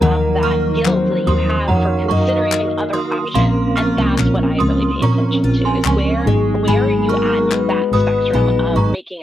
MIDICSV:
0, 0, Header, 1, 7, 480
1, 0, Start_track
1, 0, Tempo, 832755
1, 9, Time_signature, 4, 2, 24, 8
1, 5159, End_track
2, 0, Start_track
2, 0, Title_t, "Synth bell"
2, 0, Program_c, 0, 98
2, 7, Note_on_c, 0, 82, 84
2, 13, Note_on_c, 0, 78, 69
2, 236, Note_off_c, 0, 82, 0
2, 239, Note_off_c, 0, 78, 0
2, 249, Note_on_c, 0, 89, 79
2, 256, Note_on_c, 0, 85, 57
2, 477, Note_off_c, 0, 89, 0
2, 480, Note_off_c, 0, 85, 0
2, 733, Note_on_c, 0, 87, 81
2, 740, Note_on_c, 0, 84, 61
2, 959, Note_off_c, 0, 87, 0
2, 963, Note_off_c, 0, 84, 0
2, 967, Note_on_c, 0, 82, 82
2, 971, Note_on_c, 0, 78, 64
2, 1196, Note_off_c, 0, 82, 0
2, 1198, Note_off_c, 0, 78, 0
2, 1201, Note_on_c, 0, 85, 76
2, 1207, Note_on_c, 0, 82, 62
2, 1319, Note_off_c, 0, 85, 0
2, 1322, Note_off_c, 0, 82, 0
2, 1688, Note_on_c, 0, 87, 68
2, 1691, Note_on_c, 0, 84, 59
2, 1802, Note_off_c, 0, 87, 0
2, 1804, Note_off_c, 0, 84, 0
2, 1928, Note_on_c, 0, 84, 88
2, 1932, Note_on_c, 0, 77, 79
2, 2156, Note_off_c, 0, 84, 0
2, 2158, Note_off_c, 0, 77, 0
2, 2166, Note_on_c, 0, 89, 71
2, 2171, Note_on_c, 0, 85, 58
2, 2395, Note_off_c, 0, 89, 0
2, 2398, Note_off_c, 0, 85, 0
2, 2643, Note_on_c, 0, 87, 69
2, 2650, Note_on_c, 0, 84, 60
2, 2874, Note_off_c, 0, 87, 0
2, 2877, Note_off_c, 0, 84, 0
2, 2895, Note_on_c, 0, 85, 81
2, 2902, Note_on_c, 0, 82, 68
2, 3006, Note_off_c, 0, 85, 0
2, 3010, Note_off_c, 0, 82, 0
2, 3257, Note_on_c, 0, 84, 74
2, 3260, Note_on_c, 0, 80, 54
2, 3367, Note_off_c, 0, 84, 0
2, 3369, Note_off_c, 0, 80, 0
2, 3377, Note_on_c, 0, 85, 80
2, 3384, Note_on_c, 0, 80, 55
2, 3711, Note_off_c, 0, 85, 0
2, 3715, Note_off_c, 0, 80, 0
2, 3849, Note_on_c, 0, 83, 92
2, 3854, Note_on_c, 0, 80, 66
2, 4077, Note_off_c, 0, 83, 0
2, 4080, Note_off_c, 0, 80, 0
2, 4085, Note_on_c, 0, 89, 78
2, 4087, Note_on_c, 0, 85, 58
2, 4315, Note_off_c, 0, 89, 0
2, 4316, Note_off_c, 0, 85, 0
2, 4571, Note_on_c, 0, 87, 77
2, 4575, Note_on_c, 0, 83, 59
2, 4798, Note_off_c, 0, 87, 0
2, 4800, Note_off_c, 0, 83, 0
2, 4811, Note_on_c, 0, 83, 79
2, 4813, Note_on_c, 0, 80, 60
2, 5038, Note_off_c, 0, 83, 0
2, 5039, Note_off_c, 0, 80, 0
2, 5050, Note_on_c, 0, 85, 75
2, 5055, Note_on_c, 0, 82, 58
2, 5159, Note_off_c, 0, 82, 0
2, 5159, Note_off_c, 0, 85, 0
2, 5159, End_track
3, 0, Start_track
3, 0, Title_t, "Soft synth lead"
3, 0, Program_c, 1, 80
3, 0, Note_on_c, 1, 70, 109
3, 500, Note_on_c, 1, 72, 105
3, 508, Note_off_c, 1, 70, 0
3, 734, Note_off_c, 1, 72, 0
3, 738, Note_on_c, 1, 72, 97
3, 984, Note_on_c, 1, 73, 98
3, 993, Note_off_c, 1, 72, 0
3, 1216, Note_off_c, 1, 73, 0
3, 1222, Note_on_c, 1, 75, 114
3, 1672, Note_off_c, 1, 75, 0
3, 3611, Note_on_c, 1, 68, 98
3, 4087, Note_on_c, 1, 70, 103
3, 4095, Note_off_c, 1, 68, 0
3, 4340, Note_on_c, 1, 71, 111
3, 4349, Note_off_c, 1, 70, 0
3, 4575, Note_off_c, 1, 71, 0
3, 4577, Note_on_c, 1, 71, 104
3, 5159, Note_off_c, 1, 71, 0
3, 5159, End_track
4, 0, Start_track
4, 0, Title_t, "Tonewheel organ"
4, 0, Program_c, 2, 16
4, 3, Note_on_c, 2, 54, 80
4, 10, Note_on_c, 2, 63, 68
4, 13, Note_on_c, 2, 53, 66
4, 17, Note_on_c, 2, 70, 86
4, 906, Note_off_c, 2, 54, 0
4, 910, Note_off_c, 2, 63, 0
4, 911, Note_off_c, 2, 53, 0
4, 913, Note_off_c, 2, 70, 0
4, 965, Note_on_c, 2, 66, 73
4, 970, Note_on_c, 2, 63, 77
4, 975, Note_on_c, 2, 77, 65
4, 979, Note_on_c, 2, 69, 70
4, 1011, Note_off_c, 2, 69, 0
4, 1017, Note_on_c, 2, 70, 85
4, 1867, Note_off_c, 2, 66, 0
4, 1870, Note_off_c, 2, 63, 0
4, 1872, Note_off_c, 2, 77, 0
4, 1893, Note_off_c, 2, 70, 0
4, 1924, Note_on_c, 2, 53, 100
4, 1927, Note_on_c, 2, 60, 82
4, 1931, Note_on_c, 2, 61, 81
4, 1937, Note_on_c, 2, 70, 90
4, 2827, Note_off_c, 2, 53, 0
4, 2828, Note_off_c, 2, 60, 0
4, 2830, Note_off_c, 2, 61, 0
4, 2833, Note_off_c, 2, 70, 0
4, 2882, Note_on_c, 2, 53, 88
4, 2887, Note_on_c, 2, 60, 88
4, 2894, Note_on_c, 2, 61, 80
4, 2894, Note_on_c, 2, 70, 108
4, 3602, Note_on_c, 2, 54, 82
4, 3605, Note_off_c, 2, 53, 0
4, 3608, Note_off_c, 2, 60, 0
4, 3609, Note_on_c, 2, 59, 71
4, 3610, Note_on_c, 2, 63, 75
4, 3611, Note_off_c, 2, 61, 0
4, 3612, Note_off_c, 2, 70, 0
4, 3616, Note_on_c, 2, 68, 82
4, 4506, Note_off_c, 2, 54, 0
4, 4509, Note_off_c, 2, 59, 0
4, 4510, Note_off_c, 2, 63, 0
4, 4513, Note_off_c, 2, 68, 0
4, 4797, Note_on_c, 2, 54, 83
4, 4803, Note_on_c, 2, 59, 70
4, 4807, Note_on_c, 2, 63, 64
4, 4811, Note_on_c, 2, 68, 83
4, 5159, Note_off_c, 2, 54, 0
4, 5159, Note_off_c, 2, 59, 0
4, 5159, Note_off_c, 2, 63, 0
4, 5159, Note_off_c, 2, 68, 0
4, 5159, End_track
5, 0, Start_track
5, 0, Title_t, "Steel-string acoustic guitar"
5, 0, Program_c, 3, 25
5, 12, Note_on_c, 3, 51, 87
5, 246, Note_on_c, 3, 58, 65
5, 489, Note_on_c, 3, 54, 66
5, 731, Note_off_c, 3, 58, 0
5, 733, Note_on_c, 3, 58, 56
5, 969, Note_off_c, 3, 54, 0
5, 1212, Note_off_c, 3, 58, 0
5, 1215, Note_on_c, 3, 58, 62
5, 1447, Note_on_c, 3, 54, 59
5, 1689, Note_off_c, 3, 58, 0
5, 1691, Note_on_c, 3, 58, 50
5, 1928, Note_off_c, 3, 54, 0
5, 1930, Note_off_c, 3, 51, 0
5, 1933, Note_off_c, 3, 58, 0
5, 1933, Note_on_c, 3, 58, 85
5, 2177, Note_on_c, 3, 65, 59
5, 2411, Note_on_c, 3, 61, 69
5, 2646, Note_off_c, 3, 65, 0
5, 2652, Note_on_c, 3, 65, 59
5, 2889, Note_off_c, 3, 61, 0
5, 2896, Note_on_c, 3, 61, 66
5, 3127, Note_off_c, 3, 65, 0
5, 3134, Note_on_c, 3, 65, 58
5, 3366, Note_off_c, 3, 61, 0
5, 3373, Note_on_c, 3, 61, 63
5, 3611, Note_off_c, 3, 58, 0
5, 3614, Note_on_c, 3, 56, 72
5, 3659, Note_off_c, 3, 61, 0
5, 3659, Note_off_c, 3, 65, 0
5, 3846, Note_off_c, 3, 56, 0
5, 3848, Note_on_c, 3, 56, 81
5, 4088, Note_on_c, 3, 66, 64
5, 4329, Note_on_c, 3, 63, 65
5, 4562, Note_off_c, 3, 66, 0
5, 4569, Note_on_c, 3, 66, 51
5, 4797, Note_off_c, 3, 63, 0
5, 4804, Note_on_c, 3, 63, 57
5, 5041, Note_off_c, 3, 66, 0
5, 5048, Note_on_c, 3, 66, 51
5, 5159, Note_off_c, 3, 56, 0
5, 5159, Note_off_c, 3, 63, 0
5, 5159, Note_off_c, 3, 66, 0
5, 5159, End_track
6, 0, Start_track
6, 0, Title_t, "Double bass"
6, 0, Program_c, 4, 43
6, 9, Note_on_c, 4, 39, 99
6, 586, Note_off_c, 4, 39, 0
6, 734, Note_on_c, 4, 39, 84
6, 924, Note_off_c, 4, 39, 0
6, 973, Note_on_c, 4, 41, 93
6, 1163, Note_off_c, 4, 41, 0
6, 1212, Note_on_c, 4, 42, 87
6, 1594, Note_off_c, 4, 42, 0
6, 1932, Note_on_c, 4, 34, 95
6, 2218, Note_off_c, 4, 34, 0
6, 2291, Note_on_c, 4, 36, 65
6, 2386, Note_off_c, 4, 36, 0
6, 2409, Note_on_c, 4, 34, 84
6, 2601, Note_off_c, 4, 34, 0
6, 2651, Note_on_c, 4, 37, 75
6, 2842, Note_off_c, 4, 37, 0
6, 2891, Note_on_c, 4, 46, 101
6, 3082, Note_off_c, 4, 46, 0
6, 3130, Note_on_c, 4, 34, 77
6, 3322, Note_off_c, 4, 34, 0
6, 3372, Note_on_c, 4, 37, 79
6, 3562, Note_off_c, 4, 37, 0
6, 3608, Note_on_c, 4, 32, 93
6, 3800, Note_off_c, 4, 32, 0
6, 3844, Note_on_c, 4, 32, 89
6, 4424, Note_off_c, 4, 32, 0
6, 4564, Note_on_c, 4, 32, 86
6, 4758, Note_off_c, 4, 32, 0
6, 4807, Note_on_c, 4, 34, 84
6, 5000, Note_off_c, 4, 34, 0
6, 5041, Note_on_c, 4, 32, 85
6, 5159, Note_off_c, 4, 32, 0
6, 5159, End_track
7, 0, Start_track
7, 0, Title_t, "Drums"
7, 491, Note_on_c, 9, 39, 72
7, 549, Note_off_c, 9, 39, 0
7, 1451, Note_on_c, 9, 39, 98
7, 1509, Note_off_c, 9, 39, 0
7, 2410, Note_on_c, 9, 39, 63
7, 2468, Note_off_c, 9, 39, 0
7, 3369, Note_on_c, 9, 39, 93
7, 3427, Note_off_c, 9, 39, 0
7, 4332, Note_on_c, 9, 39, 66
7, 4389, Note_off_c, 9, 39, 0
7, 5159, End_track
0, 0, End_of_file